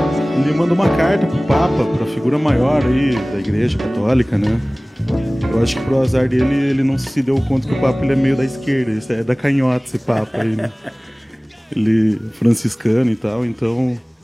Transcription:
Already playing: D2 E3 A3 C#4 D4 E4 F#4 C#5 E5 C#6
0.84 D2 E3 A3 C#4 E4 F#4 C#5, kick, snare
0.89 D4 F#4
1.50 D2 A3 E4 F#4 A4 C#5, kick, snare, crash
2.48 B1 A3 B3 D4, kick, closed hi-hat
2.53 C#4 E4
2.61 F#4
2.81 A3 D4 F#4 C#5, kick, closed hi-hat
3.12 A3 D4 F#4 C#5, closed hi-hat
3.17 cross-stick
3.44 G#1, closed hi-hat
3.68 kick
3.79 A3 D4 F#4 C#5, closed hi-hat
4.10 muted fingered electric bass stroke, kick, closed hi-hat
4.34 A1
4.44 C#2, cross-stick, closed hi-hat
4.77 closed hi-hat
4.96 A1, closed hi-hat
5.07 B1 D3 A3 B3, kick, closed hi-hat
5.12 C#4 E4
5.41 G#3 C#4 F4 C5, kick, closed hi-hat
5.56 A3 D4 F#4 C#5
5.62 kick
5.73 A3 D4 F#4 C#5, closed hi-hat
5.77 cross-stick
6.05 A1, kick, closed hi-hat
6.39 A3 D4 F#4 C#5, kick, closed hi-hat
6.70 muted fingered electric bass stroke, closed hi-hat
6.94 B1
7.04 cross-stick, closed hi-hat
7.37 A1, kick, closed hi-hat
7.56 closed hi-hat
7.65 D3 A3
7.70 B1 A3 B3 D4 F#4
7.75 F#4 C#5

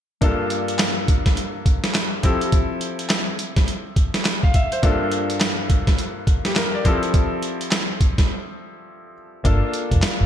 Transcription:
0.21 G2 A#3 D4 F4 A4, kick, closed hi-hat
0.50 closed hi-hat
0.68 closed hi-hat
0.79 snare, clap, closed hi-hat
1.08 kick, closed hi-hat
1.26 kick, snare, closed hi-hat
1.37 closed hi-hat
1.66 kick, closed hi-hat
1.84 snare, closed hi-hat
1.94 snare, clap, closed hi-hat
2.23 F3 C4 E4 G4 A4, kick, closed hi-hat
2.41 closed hi-hat
2.52 kick, closed hi-hat
2.81 closed hi-hat
2.99 closed hi-hat
3.09 snare, clap, closed hi-hat
3.39 closed hi-hat
3.56 kick, snare, closed hi-hat
3.68 closed hi-hat
3.96 kick, closed hi-hat
4.14 snare, closed hi-hat
4.25 snare, clap, closed hi-hat
4.43 F5, kick
4.54 E5, kick, closed hi-hat
4.72 C5, closed hi-hat
4.83 G2 A#3 D4 F4 A4, kick, closed hi-hat
5.12 closed hi-hat
5.30 closed hi-hat
5.40 snare, clap, closed hi-hat
5.70 kick, closed hi-hat
5.87 kick, snare, closed hi-hat
5.98 closed hi-hat
6.27 kick, closed hi-hat
6.45 G4, snare, closed hi-hat
6.55 A#4, snare, clap, closed hi-hat
6.75 D5
6.84 F3 C4 E4 G4 A4, kick, closed hi-hat
7.03 closed hi-hat
7.14 kick, closed hi-hat
7.43 closed hi-hat
7.61 closed hi-hat
7.71 snare, clap, closed hi-hat
8.01 kick, closed hi-hat
8.18 kick, snare, closed hi-hat
9.44 G1 A#3 D4 F4 A4, kick, closed hi-hat
9.74 closed hi-hat
9.91 F1, kick, closed hi-hat
10.02 snare, clap, closed hi-hat
10.21 G1

